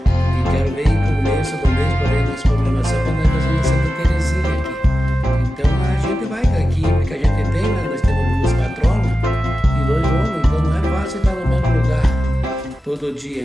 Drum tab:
CC |x---------------|----------------|----------------|----------------|
HH |--xxxxx-x-xxxxxx|x-xxxxx-x-xxxxxx|x-xxxxx-x-xxxxxx|x-xxxxx-x-xxxxox|
SD |----r-------r---|----r-------r---|----r-------r---|----r-------r---|
BD |o---o---o---o---|o---o---o---o---|o---o---o---o---|o---o---o---o---|